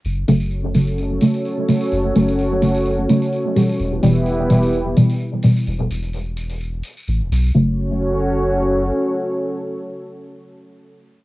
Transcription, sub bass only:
X:1
M:4/4
L:1/16
Q:"Swing 16ths" 1/4=128
K:F#phr
V:1 name="Sub bass" clef=bass
F,,,2 F,,,8 z6 | F,,,2 F,,,8 z6 | E,,,2 E,,,8 z6 | E,,,2 E,,,8 z2 A,,, D,,, B,,,2 |
z16 | z16 |]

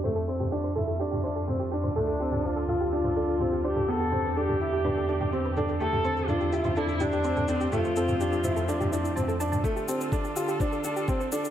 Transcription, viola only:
X:1
M:4/4
L:1/8
Q:1/4=125
K:Ddor
V:1 name="Viola"
z8 | D2 F2 F3 G | A2 G4- G z | A2 F2 E D2 C |
F6 z2 | z8 |]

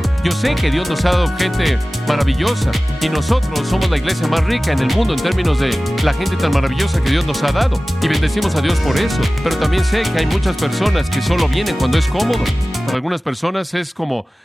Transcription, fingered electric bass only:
X:1
M:4/4
L:1/16
Q:1/4=111
K:Ebm
V:1 name="Fingered electric bass" clef=bass
E,,2 A,, B,,, z3 E,, z2 B,, B,,, z2 B,,2 | E,,2 A,, B,,, z3 E,, z2 B,, B,,, z2 B,,2 | B,,,2 E,, B,, z3 B,,, z2 F,, B,, z2 F,,2 | B,,,2 E,, B,, z3 B,,, z2 F,, B,, A,, z F,,2 |
E,,2 A,, B,,, z3 E,, z2 B,, B,,, D,, z B,,2 | E,,2 A,, B,,, z3 E,, z2 B,, B,,, D,, z B,,2 |]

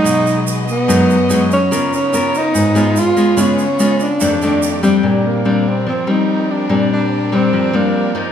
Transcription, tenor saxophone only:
X:1
M:4/4
L:1/8
Q:1/4=144
K:C#mix
V:1 name="Tenor saxophone"
D2 z B,4 C- | C C2 D3 E2 | C3 =D4 z | [K:Bb] G, B,2 C C E2 D- |
D D2 C2 B,2 z |]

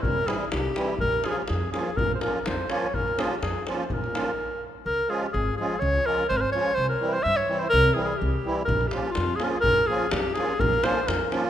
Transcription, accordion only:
X:1
M:2/4
L:1/8
Q:"Swing 16ths" 1/4=125
K:none
V:1 name="Accordion"
z [E,G,CE] z [E,G,CE] | z [F,_B,_DF] z [F,B,DF] | z [F,_B,_DF] z [F,B,DF] | z [F,_B,_DF] z [F,B,DF] |
z [F,_B,_DF] z2 | z [F,_A,_DF] z [F,A,DF] | z [F,_A,_DF] z [F,A,DF] | z [E,G,CE] z [E,G,CE] |
z [E,G,CE] z [E,G,CE] | z [F,_B,_DF] z [F,B,DF] | z [F,_B,_DF] z [F,B,DF] | z [F,_B,_DF] z [F,B,DF] |]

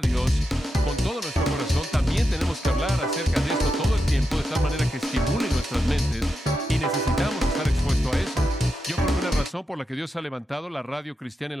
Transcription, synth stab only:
X:1
M:4/4
L:1/16
Q:"Swing 16ths" 1/4=126
K:Edor
V:1 name="Synth stab"
z6 [DEGB] z4 [DEGc]4- [DEGc]- | [DEGc]6 [DEGc] z2 [DEGB] z3 [DEGB] [DEGA]2 | z6 [DEGB] z4 [DEGc]4- [DEGc]- | [DEGc]6 [DEGc] z2 [DEGB] [DEGB] [DEGB] z2 [DEGB] z |
z6 [DEGB] z4 [DEGc]4- [DEGc] |]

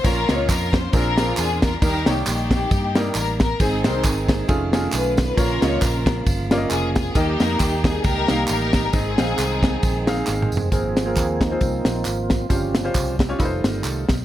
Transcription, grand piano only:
X:1
M:4/4
L:1/16
Q:"Swing" 1/4=135
K:Ab
V:1 name="Grand piano"
[B,DFBd] z [B,CDFBe]4- [B,CDFBe] z [C=DFAB]2 [CDFAB]4 z2 | [G,B,EGB] z [G,B,EGd]4- [G,B,EGd] z3 [G,B,EGB]4 z2 | [A,CEAc] z [A,CEAB]4- [A,CEAB] z [=A,^CEF^G]2 [A,CEFG]4 z2 | [B,DFBd] z [B,DFBe]4- [B,DFBe] z3 [B,DFB=de]4 z2 |
[B,EGBe] z [B,EGBe]4- [B,EGBe] z3 [B,EGBf]4 z2 | [CEAce] z [CEAcf]4- [CEAcf] z3 [CEAcf]4 z2 | [CFAB]2 z [CFAB]3 z [CFAc]4- [CFAc] z4 | [DFGc]2 z [DFGc]3 z [DFGd] [EF=A_c=c]6 z2 |]
V:2 name="Grand piano" clef=bass
B,,6 z2 B,,6 z2 | E,6 z8 z2 | A,,6 z8 z2 | B,,6 z8 z2 |
E,6 z8 z2 | A,,6 z8 z2 | A,,6 z8 z2 | G,,6 z8 z2 |]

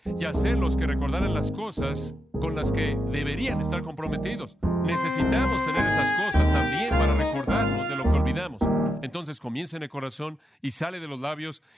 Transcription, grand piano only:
X:1
M:4/4
L:1/8
Q:1/4=105
K:Fm
V:1 name="Grand piano" clef=bass
[F,,F,A,CA] [C,,C,F,A,CA]3 [A,,,A,,E,B,CA] z [E,,,E,,E,B,CA] z | [D,,D,F,B,DA] [A,,,A,,F,B,DA]3 [E,,E,G,B,G] z [B,,,B,,E,G,B,G] z | [F,,C,F,A,F] z [C,,C,F,A,F] z [A,,,A,,C,A,B,E] z [E,,,E,,C,A,B,E] z | [D,,D,A,B,F] z [A,,,A,,D,A,B,F] z [E,,E,G,B,G] z [B,,,B,,E,G,B,G] z |]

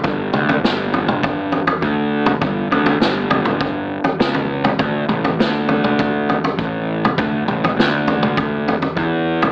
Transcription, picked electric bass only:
X:1
M:4/4
L:1/8
Q:1/4=101
K:Glyd
V:1 name="Picked electric bass" clef=bass
G,,, D,, G,,,4 D,,2 | G,,, D,, G,,,4 C,,2 | D,, A,,, D,,4 A,,,2 | D,, A,,, D,,4 E,,2 |]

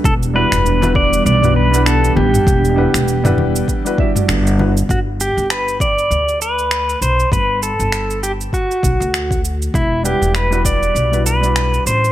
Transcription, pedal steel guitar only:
X:1
M:4/4
L:1/8
Q:"Swing 16ths" 1/4=99
K:G
V:1 name="Pedal steel guitar"
A B2 d d B A G- | G6 z2 | F G B d2 B2 c | B A2 G F3 z |
E G B d2 B2 c |]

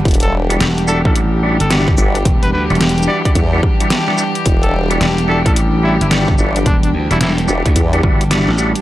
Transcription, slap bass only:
X:1
M:4/4
L:1/16
Q:"Swing 16ths" 1/4=109
K:Em
V:1 name="Slap bass" clef=bass
z4 E,,,3 A,,,4 G,,,3 z2 | E,,,2 D,, E,,,3 z8 z2 | z4 E,,,3 A,,,4 G,,,3 z2 | E,,,2 D,, E,,,3 z D,, z2 G,,,3 A,,,2 z |]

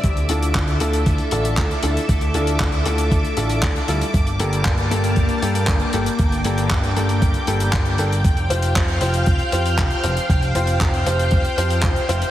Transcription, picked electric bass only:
X:1
M:4/4
L:1/8
Q:1/4=117
K:Dm
V:1 name="Picked electric bass" clef=bass
D,, D,, D,, D,, D,, A,,, D,, D,, | D,, D,, D,, D,, D,, A,,, D,, D,, | G,,, G,,, G,,, G,,, G,,, G,, G,,, G,,, | G,,, G,,, G,,, G,,, G,,, G,,, G,,, G,,, |
F,,, F,,, F,,, F,,, F,,, F,, F,,, F,,, | F,,, F,,, F,,, F,,, F,,, F,, F,,, F,,, |]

